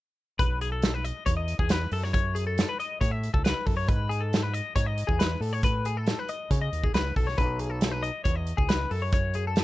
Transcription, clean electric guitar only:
0, 0, Header, 1, 2, 480
1, 0, Start_track
1, 0, Tempo, 436999
1, 425, Time_signature, 4, 2, 24, 8
1, 10581, End_track
2, 0, Start_track
2, 0, Title_t, "Clean electric guitar"
2, 0, Program_c, 0, 27
2, 431, Note_on_c, 0, 71, 86
2, 669, Note_off_c, 0, 71, 0
2, 675, Note_on_c, 0, 68, 73
2, 786, Note_off_c, 0, 68, 0
2, 791, Note_on_c, 0, 69, 69
2, 1033, Note_off_c, 0, 69, 0
2, 1033, Note_on_c, 0, 71, 67
2, 1148, Note_off_c, 0, 71, 0
2, 1148, Note_on_c, 0, 75, 67
2, 1379, Note_off_c, 0, 75, 0
2, 1383, Note_on_c, 0, 73, 78
2, 1498, Note_off_c, 0, 73, 0
2, 1502, Note_on_c, 0, 75, 69
2, 1745, Note_off_c, 0, 75, 0
2, 1749, Note_on_c, 0, 68, 67
2, 1876, Note_off_c, 0, 68, 0
2, 1876, Note_on_c, 0, 71, 75
2, 2113, Note_off_c, 0, 71, 0
2, 2119, Note_on_c, 0, 69, 73
2, 2235, Note_off_c, 0, 69, 0
2, 2235, Note_on_c, 0, 73, 70
2, 2330, Note_off_c, 0, 73, 0
2, 2344, Note_on_c, 0, 73, 87
2, 2581, Note_on_c, 0, 68, 72
2, 2588, Note_off_c, 0, 73, 0
2, 2706, Note_off_c, 0, 68, 0
2, 2710, Note_on_c, 0, 69, 67
2, 2951, Note_off_c, 0, 69, 0
2, 2952, Note_on_c, 0, 71, 67
2, 3068, Note_off_c, 0, 71, 0
2, 3072, Note_on_c, 0, 75, 73
2, 3299, Note_off_c, 0, 75, 0
2, 3303, Note_on_c, 0, 73, 76
2, 3421, Note_off_c, 0, 73, 0
2, 3421, Note_on_c, 0, 76, 68
2, 3662, Note_off_c, 0, 76, 0
2, 3666, Note_on_c, 0, 69, 74
2, 3780, Note_off_c, 0, 69, 0
2, 3784, Note_on_c, 0, 71, 76
2, 4020, Note_off_c, 0, 71, 0
2, 4020, Note_on_c, 0, 69, 74
2, 4134, Note_off_c, 0, 69, 0
2, 4139, Note_on_c, 0, 73, 70
2, 4264, Note_off_c, 0, 73, 0
2, 4264, Note_on_c, 0, 71, 91
2, 4497, Note_on_c, 0, 68, 69
2, 4507, Note_off_c, 0, 71, 0
2, 4620, Note_on_c, 0, 69, 69
2, 4624, Note_off_c, 0, 68, 0
2, 4860, Note_off_c, 0, 69, 0
2, 4860, Note_on_c, 0, 71, 70
2, 4981, Note_off_c, 0, 71, 0
2, 4981, Note_on_c, 0, 75, 73
2, 5220, Note_off_c, 0, 75, 0
2, 5225, Note_on_c, 0, 73, 83
2, 5344, Note_off_c, 0, 73, 0
2, 5344, Note_on_c, 0, 75, 70
2, 5572, Note_on_c, 0, 68, 70
2, 5587, Note_off_c, 0, 75, 0
2, 5701, Note_off_c, 0, 68, 0
2, 5703, Note_on_c, 0, 71, 78
2, 5944, Note_off_c, 0, 71, 0
2, 5944, Note_on_c, 0, 69, 70
2, 6072, Note_off_c, 0, 69, 0
2, 6072, Note_on_c, 0, 73, 64
2, 6190, Note_off_c, 0, 73, 0
2, 6197, Note_on_c, 0, 71, 84
2, 6432, Note_off_c, 0, 71, 0
2, 6435, Note_on_c, 0, 68, 72
2, 6558, Note_off_c, 0, 68, 0
2, 6558, Note_on_c, 0, 69, 66
2, 6799, Note_off_c, 0, 69, 0
2, 6799, Note_on_c, 0, 71, 64
2, 6911, Note_on_c, 0, 75, 71
2, 6913, Note_off_c, 0, 71, 0
2, 7149, Note_off_c, 0, 75, 0
2, 7149, Note_on_c, 0, 73, 77
2, 7262, Note_off_c, 0, 73, 0
2, 7266, Note_on_c, 0, 75, 66
2, 7506, Note_off_c, 0, 75, 0
2, 7511, Note_on_c, 0, 68, 69
2, 7623, Note_off_c, 0, 68, 0
2, 7628, Note_on_c, 0, 71, 74
2, 7866, Note_off_c, 0, 71, 0
2, 7870, Note_on_c, 0, 69, 68
2, 7984, Note_on_c, 0, 73, 65
2, 7988, Note_off_c, 0, 69, 0
2, 8103, Note_on_c, 0, 71, 87
2, 8105, Note_off_c, 0, 73, 0
2, 8346, Note_off_c, 0, 71, 0
2, 8346, Note_on_c, 0, 68, 73
2, 8456, Note_off_c, 0, 68, 0
2, 8456, Note_on_c, 0, 69, 69
2, 8694, Note_off_c, 0, 69, 0
2, 8694, Note_on_c, 0, 71, 69
2, 8816, Note_on_c, 0, 75, 67
2, 8820, Note_off_c, 0, 71, 0
2, 9048, Note_off_c, 0, 75, 0
2, 9053, Note_on_c, 0, 73, 75
2, 9178, Note_off_c, 0, 73, 0
2, 9178, Note_on_c, 0, 75, 69
2, 9417, Note_on_c, 0, 68, 68
2, 9421, Note_off_c, 0, 75, 0
2, 9540, Note_off_c, 0, 68, 0
2, 9543, Note_on_c, 0, 71, 74
2, 9783, Note_off_c, 0, 71, 0
2, 9788, Note_on_c, 0, 69, 66
2, 9906, Note_off_c, 0, 69, 0
2, 9907, Note_on_c, 0, 73, 67
2, 10021, Note_off_c, 0, 73, 0
2, 10034, Note_on_c, 0, 73, 85
2, 10269, Note_off_c, 0, 73, 0
2, 10273, Note_on_c, 0, 68, 72
2, 10388, Note_off_c, 0, 68, 0
2, 10405, Note_on_c, 0, 69, 68
2, 10581, Note_off_c, 0, 69, 0
2, 10581, End_track
0, 0, End_of_file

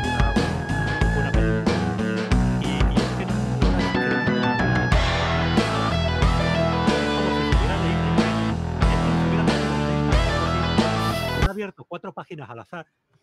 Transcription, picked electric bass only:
0, 0, Header, 1, 2, 480
1, 0, Start_track
1, 0, Tempo, 650759
1, 1708, Time_signature, 4, 2, 24, 8
1, 8455, End_track
2, 0, Start_track
2, 0, Title_t, "Picked electric bass"
2, 0, Program_c, 0, 34
2, 23, Note_on_c, 0, 28, 91
2, 192, Note_off_c, 0, 28, 0
2, 267, Note_on_c, 0, 28, 86
2, 434, Note_off_c, 0, 28, 0
2, 512, Note_on_c, 0, 32, 86
2, 678, Note_off_c, 0, 32, 0
2, 747, Note_on_c, 0, 33, 88
2, 915, Note_off_c, 0, 33, 0
2, 989, Note_on_c, 0, 45, 85
2, 1156, Note_off_c, 0, 45, 0
2, 1231, Note_on_c, 0, 40, 81
2, 1397, Note_off_c, 0, 40, 0
2, 1467, Note_on_c, 0, 45, 84
2, 1634, Note_off_c, 0, 45, 0
2, 1709, Note_on_c, 0, 35, 97
2, 1876, Note_off_c, 0, 35, 0
2, 1947, Note_on_c, 0, 35, 85
2, 2115, Note_off_c, 0, 35, 0
2, 2186, Note_on_c, 0, 35, 93
2, 2354, Note_off_c, 0, 35, 0
2, 2430, Note_on_c, 0, 35, 89
2, 2597, Note_off_c, 0, 35, 0
2, 2673, Note_on_c, 0, 42, 83
2, 2839, Note_off_c, 0, 42, 0
2, 2909, Note_on_c, 0, 47, 83
2, 3076, Note_off_c, 0, 47, 0
2, 3149, Note_on_c, 0, 47, 76
2, 3316, Note_off_c, 0, 47, 0
2, 3387, Note_on_c, 0, 35, 86
2, 3555, Note_off_c, 0, 35, 0
2, 3630, Note_on_c, 0, 28, 93
2, 4080, Note_off_c, 0, 28, 0
2, 4112, Note_on_c, 0, 33, 87
2, 4334, Note_off_c, 0, 33, 0
2, 4351, Note_on_c, 0, 28, 74
2, 4573, Note_off_c, 0, 28, 0
2, 4590, Note_on_c, 0, 28, 94
2, 5040, Note_off_c, 0, 28, 0
2, 5075, Note_on_c, 0, 38, 86
2, 5522, Note_off_c, 0, 38, 0
2, 5550, Note_on_c, 0, 28, 99
2, 6000, Note_off_c, 0, 28, 0
2, 6031, Note_on_c, 0, 33, 96
2, 6253, Note_off_c, 0, 33, 0
2, 6273, Note_on_c, 0, 28, 73
2, 6494, Note_off_c, 0, 28, 0
2, 6507, Note_on_c, 0, 28, 90
2, 6958, Note_off_c, 0, 28, 0
2, 6986, Note_on_c, 0, 38, 90
2, 7437, Note_off_c, 0, 38, 0
2, 7468, Note_on_c, 0, 28, 104
2, 7918, Note_off_c, 0, 28, 0
2, 7942, Note_on_c, 0, 33, 92
2, 8168, Note_off_c, 0, 33, 0
2, 8178, Note_on_c, 0, 28, 75
2, 8405, Note_off_c, 0, 28, 0
2, 8426, Note_on_c, 0, 28, 93
2, 8455, Note_off_c, 0, 28, 0
2, 8455, End_track
0, 0, End_of_file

